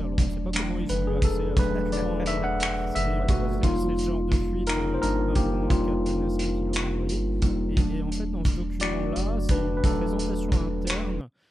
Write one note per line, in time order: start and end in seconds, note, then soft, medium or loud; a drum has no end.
0.00 0.84 E1 loud
0.00 0.49 F#3 medium
0.00 0.49 A3 medium
0.00 0.50 D4 medium
0.00 1.93 D5 medium
0.18 kick medium
0.18 closed hi-hat medium
0.53 0.84 F#3 soft
0.53 0.85 A3 soft
0.53 0.85 D4 medium
0.53 finger snap loud
0.53 closed hi-hat medium
0.89 1.20 F#1 medium
0.89 1.05 B4 medium
0.89 closed hi-hat medium
1.07 1.22 G#4 medium
1.22 1.54 F1 medium
1.22 1.39 A4 medium
1.22 kick medium
1.22 closed hi-hat medium
1.57 2.91 E1 loud
1.57 2.57 F#3 medium
1.57 2.57 A3 medium
1.57 2.57 D4 medium
1.57 1.90 B4 medium
1.57 kick loud
1.57 closed hi-hat medium
1.92 2.24 D5 medium
1.92 closed hi-hat medium
2.26 2.43 E5 loud
2.26 closed hi-hat medium
2.44 2.96 F#5 loud
2.60 finger snap loud
2.60 closed hi-hat medium
2.95 3.26 F#1 loud
2.95 3.60 E5 loud
2.95 closed hi-hat medium
3.28 3.60 F#1 medium
3.28 3.62 A3 medium
3.28 3.62 F#4 medium
3.28 kick medium
3.28 closed hi-hat medium
3.63 4.98 F1 loud
3.63 4.10 G3 medium
3.63 4.64 A#3 medium
3.63 4.10 D#4 medium
3.63 4.70 F4 medium
3.63 kick medium
3.63 closed hi-hat medium
3.99 closed hi-hat soft
4.32 kick medium
4.32 closed hi-hat medium
4.67 4.93 D#4 medium
4.67 4.95 A#4 loud
4.67 finger snap medium
4.67 closed hi-hat medium
4.94 5.01 C5 medium
5.02 5.33 G1 medium
5.02 5.33 G3 soft
5.02 5.33 A#3 soft
5.02 5.35 D4 medium
5.02 5.33 D#4 soft
5.02 5.37 A#4 medium
5.02 closed hi-hat medium
5.35 5.67 F#1 medium
5.35 5.53 A#3 medium
5.35 5.51 G4 medium
5.35 kick medium
5.35 closed hi-hat medium
5.70 7.11 F1 loud
5.70 6.70 G3 soft
5.70 7.40 A#3 medium
5.70 6.71 D#4 medium
5.70 7.39 F4 medium
5.70 kick loud
5.70 closed hi-hat medium
6.06 closed hi-hat soft
6.39 closed hi-hat medium
6.73 finger snap loud
6.73 closed hi-hat medium
7.09 7.40 G1 medium
7.09 closed hi-hat soft
7.42 7.74 F1 medium
7.42 7.74 G3 soft
7.42 7.74 A#3 soft
7.42 7.75 D#4 soft
7.42 kick medium
7.42 closed hi-hat medium
7.77 9.12 E1 medium
7.77 8.23 F#3 medium
7.77 8.24 A3 soft
7.77 8.24 D4 medium
7.77 kick loud
7.77 closed hi-hat medium
8.12 closed hi-hat soft
8.45 kick medium
8.45 closed hi-hat medium
8.80 9.12 F#3 soft
8.80 9.12 A3 soft
8.80 9.13 D4 soft
8.80 9.47 F#4 medium
8.80 9.46 D5 loud
8.80 finger snap loud
8.80 closed hi-hat medium
9.16 9.47 F#1 medium
9.16 closed hi-hat medium
9.49 9.81 F1 medium
9.49 9.64 D4 medium
9.49 9.63 B4 medium
9.49 kick medium
9.49 closed hi-hat medium
9.77 9.84 B4 medium
9.84 11.18 E1 loud
9.84 10.30 F#3 medium
9.84 10.31 A3 soft
9.84 10.85 D4 medium
9.84 10.84 A4 medium
9.84 kick medium
9.84 closed hi-hat medium
10.19 closed hi-hat soft
10.52 kick medium
10.52 closed hi-hat medium
10.87 finger snap loud
10.87 closed hi-hat medium